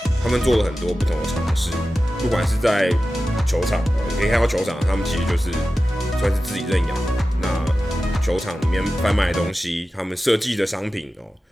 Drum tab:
CC |x---------------|----------------|----------------|----------------|
HH |xxoxxxoxxxoxxxo-|xxoxxxoxxxoxxxo-|xxoxxxoxxxoxxxo-|xxoxxxoxxxoxxxox|
CP |----x-------x---|----x-------x---|----x-------x---|----x-----x-x---|
SD |----------------|r-------------r-|----------------|r-------------r-|
BD |o---o---o---o---|o---o---o---o---|o---o---o---o---|o---o---o---o---|

CC |----------------|
HH |xxoxxxoxxxoxxxo-|
CP |----x-------x---|
SD |----------------|
BD |o---o---o---o---|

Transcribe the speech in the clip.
他们做了很多不同的尝试，不管是在球场哦，你可以看到球场，他们其实就是算是自己认养的嘛。那球场里面贩卖的东西，他们设计的商品哦，